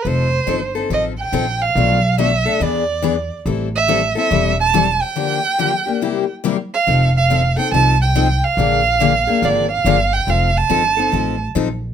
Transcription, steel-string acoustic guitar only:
X:1
M:4/4
L:1/8
Q:"Swing" 1/4=141
K:Bb
V:1 name="Steel-string acoustic guitar"
[F,CEA] z [F,CEA] [CEA] [F,CEA] z [F,CEA] z | [=B,,F,A,DA] z [B,,F,A,DA] [A,DA] [=E,=B,D^G] z [E,B,DG] z | [=E,G,C=EA] z [E,G,CEA] [CEA] [E,G,CEA] z [E,G,CEA] z | [D,F,B,DG] z [D,F,B,DG] [B,DG] [C,G,B,=EG] z [C,G,B,EG] z |
[F,CEA] z [F,CEA] [CEA] [F,CEA] z [F,CEA] z | [D,F,B,D_A] z [D,F,B,DA] [B,DA] [D,F,B,DA] z [D,F,B,DA] z | [F,CEA] z [F,CEA] [CEA] [F,CEA] z [F,CEA] z |]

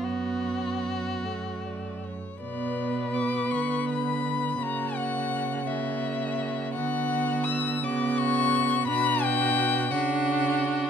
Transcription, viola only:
X:1
M:6/8
L:1/8
Q:3/8=56
K:F#m
V:1 name="Viola"
B,3 A,2 z | [K:Bm] B,6 | ^A,3 A,3 | B,3 B,3 |
D3 D3 |]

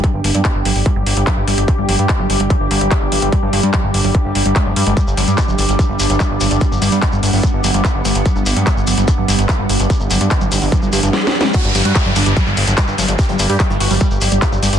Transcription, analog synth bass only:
X:1
M:4/4
L:1/16
Q:1/4=146
K:G
V:1 name="Analog synth bass" clef=bass
z G,,, G,,, G,, z G,,, G,,, G,,, z G,,, G,,, G,,, z G,,, G,,, G,,, | z G,,, G,,, G,, z G,,, G,,, G,,, z G,,, G,,, G,,, z G,,, G,,, G,,, | z G,,, G,,, G,, z G,,, G,,, G,,, z G,,, G,,, G,,, z G,,, G,, G,,, | z G,,, G,,, G,, z G,,, G,,, G,,, z G,,, G,,, G,,, z G,,, G,,, G,,, |
z G,,, G,,, G,, z G,,, G,,, G,,, z G,,, G,,, G,,, z G,,, G,,, G,,, | z G,,, G,,, G,, z G,,, G,,, G,,, z G,,, G,,, G,,, z G,,, G,,, G,,, | z G,,, G,,, G,, z G,,, G,,, G,,, z G,,, G,,, G,,, z4 | z G,,, G,,, G,, z G,,, G,,, G,,, z G,,, G,,, G,,, z G,,, G,,, G,,, |
z G,,, G,,, G,, z G,,, G,,, G,,, z G,,, G,,, G,,, z G,,, G,,, G,,, |]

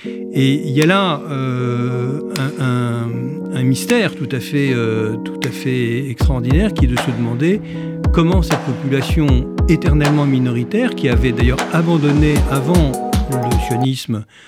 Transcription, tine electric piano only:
X:1
M:4/4
L:1/16
Q:"Swing 16ths" 1/4=156
K:G#m
V:1 name="Tine electric piano"
[G,B,FA]3 [G,B,FA]12- [G,B,FA] | [G,B,FA]3 [G,B,FA]12- [G,B,FA] | [F,CDA]3 [F,CDA]12- [F,CDA] | [F,CDA]3 [F,CDA]8- [F,CDA]3 z2 |
[E,CDB]3 [E,CDB]12- [E,CDB] | [E,CDB]3 [E,CDB]12- [E,CDB] | [F,B,EG]3 [F,B,EG]12- [F,B,EG] | [F,B,EG]3 [F,B,EG]8- [F,B,EG]2 [F,B,EG]3 |
[G,B,FA]3 [G,B,FA]12- [G,B,FA] |]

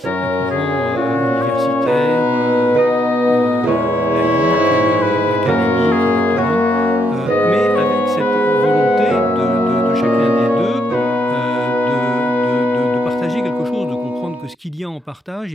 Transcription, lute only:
X:1
M:4/4
L:1/8
Q:1/4=66
K:B
V:1 name="Lute"
[Cc]4 [DB]2 [DB]2 | [G,EB]4 [A,CF]2 [A,CF]2 | [G,B,B]4 [A,CF]4 | [B,DF]8 |]
V:2 name="Lute" clef=bass
F,,2 A,,2 B,,4 | E,,2 G,,2 F,,4 | G,,4 F,,2 A,,2 | B,,6- B,, z |]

